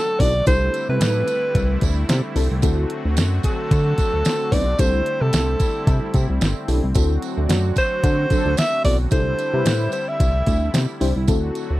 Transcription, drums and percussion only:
0.20 kick medium
0.20 open hi-hat medium
0.20 tambourine medium
0.46 kick loud
0.46 closed hi-hat loud
0.46 tambourine medium
0.74 closed hi-hat medium
0.74 tambourine soft
1.01 snare loud
1.01 closed hi-hat loud
1.01 tambourine medium
1.27 closed hi-hat medium
1.27 tambourine soft
1.55 kick loud
1.55 closed hi-hat medium
1.55 tambourine soft
1.81 kick medium
1.81 closed hi-hat medium
1.81 tambourine medium
2.09 snare loud
2.09 closed hi-hat loud
2.09 tambourine medium
2.36 open hi-hat medium
2.36 tambourine medium
2.62 kick loud
2.62 closed hi-hat loud
2.62 tambourine medium
2.90 closed hi-hat medium
3.17 snare loud
3.17 closed hi-hat loud
3.17 tambourine loud
3.43 kick medium
3.43 closed hi-hat medium
3.43 tambourine medium
3.71 kick loud
3.71 closed hi-hat medium
3.71 tambourine soft
3.98 kick loud
3.98 closed hi-hat medium
3.98 tambourine medium
4.25 snare loud
4.25 closed hi-hat loud
4.25 tambourine medium
4.52 kick loud
4.52 open hi-hat medium
4.52 tambourine medium
4.79 kick loud
4.79 closed hi-hat loud
4.79 tambourine medium
5.06 closed hi-hat medium
5.33 snare loud
5.33 closed hi-hat loud
5.33 tambourine medium
5.60 kick medium
5.60 closed hi-hat medium
5.60 tambourine medium
5.87 kick loud
5.87 closed hi-hat medium
5.87 tambourine soft
6.14 kick loud
6.14 closed hi-hat medium
6.14 tambourine medium
6.41 snare loud
6.41 closed hi-hat loud
6.41 tambourine medium
6.68 open hi-hat medium
6.68 tambourine medium
6.94 kick loud
6.94 closed hi-hat loud
6.94 tambourine medium
7.22 closed hi-hat medium
7.22 tambourine soft
7.49 snare loud
7.49 closed hi-hat loud
7.49 tambourine medium
7.76 kick medium
7.76 closed hi-hat medium
7.76 tambourine medium
8.04 kick loud
8.04 closed hi-hat medium
8.04 tambourine soft
8.30 kick loud
8.30 closed hi-hat medium
8.30 tambourine medium
8.57 snare loud
8.57 closed hi-hat loud
8.57 tambourine medium
8.85 kick medium
8.85 open hi-hat medium
8.85 tambourine medium
9.11 kick loud
9.11 closed hi-hat loud
9.11 tambourine medium
9.39 closed hi-hat medium
9.39 tambourine soft
9.66 snare loud
9.66 closed hi-hat loud
9.66 tambourine medium
9.92 closed hi-hat medium
9.92 tambourine medium
10.20 kick loud
10.20 closed hi-hat medium
10.20 tambourine soft
10.47 kick loud
10.47 closed hi-hat medium
10.47 tambourine soft
10.74 snare loud
10.74 closed hi-hat loud
10.74 tambourine medium
11.01 open hi-hat medium
11.01 tambourine medium
11.27 kick loud
11.27 closed hi-hat loud
11.27 tambourine medium
11.55 closed hi-hat medium
11.55 tambourine soft

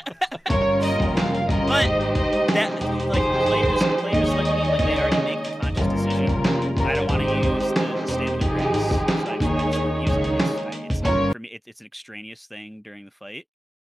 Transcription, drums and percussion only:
0.50 kick loud
0.50 closed hi-hat loud
0.83 closed hi-hat medium
1.00 kick loud
1.00 closed hi-hat soft
1.17 snare loud
1.17 closed hi-hat medium
1.35 closed hi-hat soft
1.49 kick loud
1.49 closed hi-hat medium
1.68 closed hi-hat medium
1.81 kick medium
1.81 closed hi-hat medium
2.01 closed hi-hat soft
2.15 kick loud
2.15 closed hi-hat medium
2.33 closed hi-hat medium
2.48 snare loud
2.48 closed hi-hat medium
2.68 snare soft
2.81 closed hi-hat medium
3.00 closed hi-hat medium
3.14 kick loud
3.14 closed hi-hat loud
3.33 snare soft
3.46 closed hi-hat medium
3.64 kick loud
3.64 closed hi-hat soft
3.81 snare loud
3.81 closed hi-hat medium
3.98 closed hi-hat soft
4.13 kick loud
4.13 closed hi-hat medium
4.32 closed hi-hat medium
4.45 closed hi-hat medium
4.65 closed hi-hat soft
4.79 kick loud
4.79 closed hi-hat medium
4.96 closed hi-hat medium
5.12 snare loud
5.12 closed hi-hat medium
5.45 closed hi-hat medium
5.63 kick medium
5.63 closed hi-hat medium
5.77 kick loud
5.77 closed hi-hat loud
6.10 closed hi-hat medium
6.27 kick loud
6.27 closed hi-hat soft
6.44 snare loud
6.44 closed hi-hat medium
6.62 closed hi-hat soft
6.77 kick loud
6.77 closed hi-hat medium
6.95 closed hi-hat medium
7.09 kick medium
7.09 closed hi-hat medium
7.28 closed hi-hat soft
7.43 kick loud
7.43 closed hi-hat medium
7.60 closed hi-hat medium
7.76 snare loud
7.76 closed hi-hat medium
7.95 snare soft
8.08 closed hi-hat medium
8.27 closed hi-hat medium
8.41 kick loud
8.41 closed hi-hat loud
8.59 snare soft
8.59 closed hi-hat soft
8.74 closed hi-hat medium
8.91 kick loud
8.91 closed hi-hat soft
9.08 snare loud
9.08 closed hi-hat medium
9.26 closed hi-hat soft
9.40 kick medium
9.40 closed hi-hat medium
9.59 closed hi-hat medium
9.73 closed hi-hat medium
10.07 kick loud
10.07 closed hi-hat medium
10.24 closed hi-hat medium
10.40 snare loud
10.40 closed hi-hat medium
10.58 closed hi-hat soft
10.72 closed hi-hat medium
10.90 kick medium
10.90 closed hi-hat medium
11.05 kick loud
11.05 closed hi-hat loud

